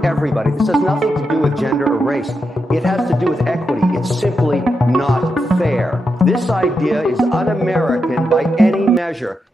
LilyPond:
\new Staff \with { instrumentName = "Synth arpeggio sound" } { \clef bass \time 4/4 \key b \minor \tempo 4 = 107 d16 d16 d16 d16 a16 d'16 d16 a'16 d16 d'16 d16 a16 d'16 d'16 cis'16 d'16 | b,16 b,16 b,16 b,16 fis16 b16 b,16 fis'16 b,16 e16 d'16 fis16 b,16 b,16 b,16 b,16 | fis16 b16 b,16 fis'16 b,16 e16 d'16 fis16 b,16 b,16 b,16 b,16 fis16 b16 b,16 fis'16 | e16 a16 g'16 b16 e16 e16 e16 e16 b16 e'16 e16 b'16 e16 a16 g'16 b16 | }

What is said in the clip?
everybody. This has nothing to do with gender or race. It has to do with equity. It's simply not fair. This idea is un American by any measure.